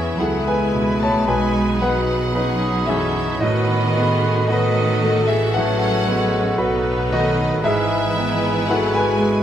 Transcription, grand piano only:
0, 0, Header, 1, 2, 480
1, 0, Start_track
1, 0, Tempo, 1077199
1, 1525, Time_signature, 4, 2, 24, 8
1, 2002, Tempo, 1043478
1, 4270, End_track
2, 0, Start_track
2, 0, Title_t, "Grand piano"
2, 0, Program_c, 0, 0
2, 0, Control_c, 0, 64, 127
2, 0, Note_on_c, 0, 40, 50
2, 0, Note_on_c, 0, 59, 41
2, 0, Note_on_c, 0, 68, 45
2, 0, Note_on_c, 0, 76, 54
2, 65, Note_off_c, 0, 76, 0
2, 66, Note_off_c, 0, 68, 0
2, 70, Note_off_c, 0, 40, 0
2, 90, Note_on_c, 0, 64, 38
2, 90, Note_on_c, 0, 78, 56
2, 91, Note_on_c, 0, 68, 41
2, 93, Note_on_c, 0, 69, 42
2, 200, Note_off_c, 0, 78, 0
2, 202, Note_off_c, 0, 69, 0
2, 211, Note_on_c, 0, 80, 63
2, 213, Note_on_c, 0, 71, 49
2, 232, Note_off_c, 0, 59, 0
2, 312, Note_off_c, 0, 64, 0
2, 312, Note_off_c, 0, 68, 0
2, 327, Note_on_c, 0, 47, 45
2, 433, Note_off_c, 0, 80, 0
2, 435, Note_off_c, 0, 71, 0
2, 458, Note_on_c, 0, 81, 67
2, 460, Note_on_c, 0, 73, 52
2, 565, Note_off_c, 0, 81, 0
2, 566, Note_off_c, 0, 73, 0
2, 567, Note_on_c, 0, 80, 61
2, 568, Note_off_c, 0, 47, 0
2, 570, Note_on_c, 0, 71, 47
2, 571, Note_on_c, 0, 35, 56
2, 575, Control_c, 0, 64, 0
2, 656, Control_c, 0, 64, 127
2, 791, Note_off_c, 0, 80, 0
2, 792, Note_off_c, 0, 71, 0
2, 810, Note_on_c, 0, 78, 68
2, 811, Note_on_c, 0, 59, 46
2, 811, Note_on_c, 0, 71, 51
2, 1042, Note_off_c, 0, 71, 0
2, 1046, Note_on_c, 0, 63, 45
2, 1049, Note_on_c, 0, 71, 53
2, 1193, Note_off_c, 0, 59, 0
2, 1268, Note_off_c, 0, 63, 0
2, 1270, Note_off_c, 0, 71, 0
2, 1270, Note_off_c, 0, 78, 0
2, 1277, Note_on_c, 0, 76, 60
2, 1282, Note_on_c, 0, 68, 46
2, 1290, Note_on_c, 0, 42, 46
2, 1503, Note_off_c, 0, 76, 0
2, 1505, Note_off_c, 0, 68, 0
2, 1509, Note_off_c, 0, 35, 0
2, 1517, Note_on_c, 0, 75, 69
2, 1523, Note_on_c, 0, 45, 59
2, 1523, Note_on_c, 0, 66, 54
2, 1526, Note_off_c, 0, 42, 0
2, 1533, Control_c, 0, 64, 0
2, 1597, Control_c, 0, 64, 127
2, 1766, Note_on_c, 0, 59, 50
2, 1979, Note_off_c, 0, 75, 0
2, 1982, Note_off_c, 0, 66, 0
2, 1994, Note_on_c, 0, 75, 61
2, 2001, Note_on_c, 0, 66, 51
2, 2015, Note_on_c, 0, 71, 56
2, 2150, Note_off_c, 0, 59, 0
2, 2234, Note_off_c, 0, 71, 0
2, 2249, Note_on_c, 0, 57, 58
2, 2344, Note_off_c, 0, 75, 0
2, 2347, Note_off_c, 0, 66, 0
2, 2359, Note_on_c, 0, 76, 67
2, 2365, Note_on_c, 0, 68, 54
2, 2467, Note_off_c, 0, 45, 0
2, 2475, Note_off_c, 0, 76, 0
2, 2478, Note_off_c, 0, 68, 0
2, 2483, Note_on_c, 0, 78, 75
2, 2487, Note_on_c, 0, 69, 57
2, 2499, Note_on_c, 0, 45, 51
2, 2633, Note_off_c, 0, 57, 0
2, 2728, Note_on_c, 0, 59, 50
2, 2944, Note_off_c, 0, 78, 0
2, 2946, Note_off_c, 0, 69, 0
2, 2960, Note_on_c, 0, 66, 58
2, 2963, Note_on_c, 0, 71, 58
2, 3107, Note_off_c, 0, 59, 0
2, 3181, Note_off_c, 0, 66, 0
2, 3183, Note_off_c, 0, 71, 0
2, 3207, Note_on_c, 0, 57, 55
2, 3213, Note_on_c, 0, 75, 73
2, 3215, Note_on_c, 0, 66, 56
2, 3431, Note_off_c, 0, 45, 0
2, 3432, Note_off_c, 0, 75, 0
2, 3433, Note_off_c, 0, 66, 0
2, 3446, Note_off_c, 0, 57, 0
2, 3449, Note_on_c, 0, 44, 67
2, 3452, Control_c, 0, 64, 0
2, 3453, Note_on_c, 0, 76, 75
2, 3460, Note_on_c, 0, 68, 53
2, 3526, Control_c, 0, 64, 127
2, 3694, Note_on_c, 0, 59, 51
2, 3910, Note_off_c, 0, 76, 0
2, 3914, Note_off_c, 0, 68, 0
2, 3935, Note_on_c, 0, 71, 50
2, 3936, Note_on_c, 0, 64, 47
2, 3939, Note_on_c, 0, 78, 64
2, 3946, Note_on_c, 0, 69, 46
2, 4043, Note_off_c, 0, 78, 0
2, 4046, Note_off_c, 0, 69, 0
2, 4052, Note_off_c, 0, 71, 0
2, 4052, Note_on_c, 0, 80, 75
2, 4059, Note_on_c, 0, 71, 53
2, 4071, Note_off_c, 0, 59, 0
2, 4149, Note_off_c, 0, 64, 0
2, 4164, Note_on_c, 0, 56, 52
2, 4270, Note_off_c, 0, 44, 0
2, 4270, Note_off_c, 0, 56, 0
2, 4270, Note_off_c, 0, 71, 0
2, 4270, Note_off_c, 0, 80, 0
2, 4270, End_track
0, 0, End_of_file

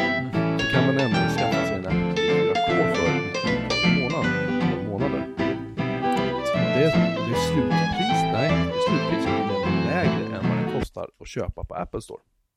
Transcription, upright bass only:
0, 0, Header, 1, 3, 480
1, 0, Start_track
1, 0, Tempo, 388098
1, 408, Time_signature, 4, 2, 24, 8
1, 13397, End_track
2, 0, Start_track
2, 0, Title_t, "Upright bass"
2, 0, Program_c, 0, 32
2, 0, Note_on_c, 0, 43, 78
2, 211, Note_off_c, 0, 43, 0
2, 404, Note_on_c, 0, 33, 89
2, 1174, Note_off_c, 0, 33, 0
2, 1375, Note_on_c, 0, 28, 80
2, 2141, Note_off_c, 0, 28, 0
2, 2322, Note_on_c, 0, 38, 84
2, 3092, Note_off_c, 0, 38, 0
2, 3294, Note_on_c, 0, 33, 84
2, 4059, Note_off_c, 0, 33, 0
2, 4251, Note_on_c, 0, 35, 82
2, 5017, Note_off_c, 0, 35, 0
2, 5216, Note_on_c, 0, 31, 87
2, 5979, Note_off_c, 0, 31, 0
2, 6161, Note_on_c, 0, 36, 78
2, 6442, Note_off_c, 0, 36, 0
2, 6644, Note_on_c, 0, 33, 82
2, 7110, Note_off_c, 0, 33, 0
2, 7134, Note_on_c, 0, 35, 76
2, 7409, Note_off_c, 0, 35, 0
2, 7609, Note_on_c, 0, 36, 78
2, 8072, Note_off_c, 0, 36, 0
2, 8084, Note_on_c, 0, 35, 77
2, 8549, Note_off_c, 0, 35, 0
2, 8561, Note_on_c, 0, 33, 85
2, 9028, Note_off_c, 0, 33, 0
2, 9045, Note_on_c, 0, 28, 77
2, 9510, Note_off_c, 0, 28, 0
2, 9531, Note_on_c, 0, 32, 82
2, 9992, Note_off_c, 0, 32, 0
2, 10001, Note_on_c, 0, 33, 82
2, 10468, Note_off_c, 0, 33, 0
2, 10483, Note_on_c, 0, 40, 81
2, 10763, Note_off_c, 0, 40, 0
2, 10957, Note_on_c, 0, 45, 80
2, 11425, Note_off_c, 0, 45, 0
2, 11441, Note_on_c, 0, 43, 87
2, 11902, Note_off_c, 0, 43, 0
2, 11909, Note_on_c, 0, 42, 78
2, 12382, Note_off_c, 0, 42, 0
2, 12391, Note_on_c, 0, 45, 89
2, 12863, Note_off_c, 0, 45, 0
2, 12868, Note_on_c, 0, 47, 83
2, 13155, Note_off_c, 0, 47, 0
2, 13352, Note_on_c, 0, 42, 83
2, 13397, Note_off_c, 0, 42, 0
2, 13397, End_track
3, 0, Start_track
3, 0, Title_t, "Muted upright bass strokes"
3, 6468, Note_on_c, 9, 29, 35
3, 6592, Note_off_c, 9, 29, 0
3, 7428, Note_on_c, 9, 29, 33
3, 7552, Note_off_c, 9, 29, 0
3, 10781, Note_on_c, 9, 29, 40
3, 10905, Note_off_c, 9, 29, 0
3, 13186, Note_on_c, 9, 29, 37
3, 13310, Note_off_c, 9, 29, 0
3, 13397, End_track
0, 0, End_of_file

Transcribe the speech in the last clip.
Mm. så kan man nämligen skaffa sig en Apple TV 4K för 99 kronor i månaden i 12 månader. Ja, det är inte så farligt. Det, och det är slutpris, nej, för det slutpriset blir nämligen lägre än vad den kostar att köpa på Apple Store.